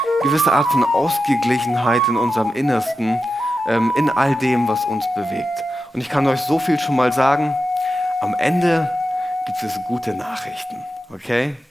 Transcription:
0.06 0.23 A#4 medium
0.21 0.36 C#6 medium
0.37 0.53 D6 medium
0.51 0.67 C#6 medium
0.65 0.87 B5 medium
0.85 1.04 A#5 medium
1.05 1.71 G#5 medium
1.70 1.85 F#5 medium
1.84 2.14 C#6 medium
2.14 2.30 B5 medium
2.29 2.43 A5 medium
2.44 2.50 G#5 medium
2.64 2.85 F#5 medium
2.86 2.92 E5 medium
3.06 3.24 F#5 medium
3.23 3.41 G#5 medium
3.40 3.59 B5 medium
3.58 3.72 A5 medium
3.73 4.28 B5 medium
4.27 4.43 A5 medium
4.43 5.03 G#5 medium
5.02 5.24 F#5 medium
5.22 5.81 F5 medium
6.07 11.01 F#5 medium

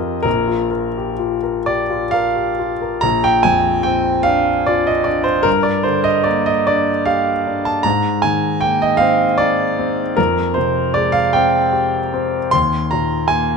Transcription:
0.00 0.22 F2 medium
0.00 0.28 F4 soft
0.00 0.28 G4 soft
0.00 0.23 A#4 soft
0.00 0.25 D#5 medium
0.23 3.00 A#1 medium
0.23 0.69 A#4 medium
0.48 0.87 F4 soft
0.71 1.11 A#4 soft
0.97 1.35 G4 soft
1.19 1.58 F4 soft
1.43 1.81 A#4 soft
1.66 2.04 G4 soft
1.66 2.13 D5 medium
1.90 2.27 F4 soft
2.11 2.50 A#4 soft
2.11 3.02 F5 medium
2.36 2.73 G4 soft
2.59 2.95 F4 soft
2.81 3.03 A#4 soft
3.01 5.42 A#1 medium
3.01 3.23 A#5 medium
3.24 3.45 G5 medium
3.43 4.10 F2 soft
3.43 3.85 G#5 medium
3.83 4.50 C4 soft
3.83 4.25 G5 medium
4.23 4.90 D4 soft
4.23 4.65 F5 medium
4.67 5.31 F4 soft
4.67 4.86 D5 medium
4.87 5.06 D#5 medium
5.04 5.46 D4 soft
5.04 5.25 D5 medium
5.24 5.45 C5 medium
5.43 7.79 G2 medium
5.43 5.65 A#4 medium
5.63 5.85 D5 medium
5.83 6.50 D3 soft
5.83 6.05 C5 medium
6.04 6.26 D#5 medium
6.24 6.90 A#3 soft
6.24 6.45 D5 medium
6.46 6.66 D#5 medium
6.67 7.30 D4 soft
6.67 7.06 D5 medium
7.06 7.69 G4 soft
7.06 7.64 F5 medium
7.47 7.85 D4 soft
7.65 7.85 A5 medium
7.83 10.15 G#2 medium
7.83 8.23 A#5 medium
8.22 8.86 D#3 soft
8.22 8.61 G#5 medium
8.61 9.26 A#3 soft
8.61 8.81 G5 medium
8.82 9.01 D#5 medium
8.97 9.64 C4 soft
8.97 9.39 F5 medium
9.38 10.02 D#4 soft
9.38 10.16 D5 medium
9.79 10.17 C4 soft
10.17 12.49 F2 soft
10.17 10.56 A#4 medium
10.54 11.20 C3 soft
10.54 10.94 C5 medium
10.94 11.58 G#3 soft
10.94 11.14 D5 medium
11.12 11.33 F5 medium
11.33 11.98 C4 soft
11.33 11.73 G5 medium
11.72 12.36 G4 soft
12.13 12.53 C4 soft
12.51 13.57 D#2 medium
12.51 12.92 C6 loud
12.91 13.56 A#2 soft
12.91 13.31 A#5 medium
13.28 13.57 A#3 soft
13.28 13.57 G#5 medium

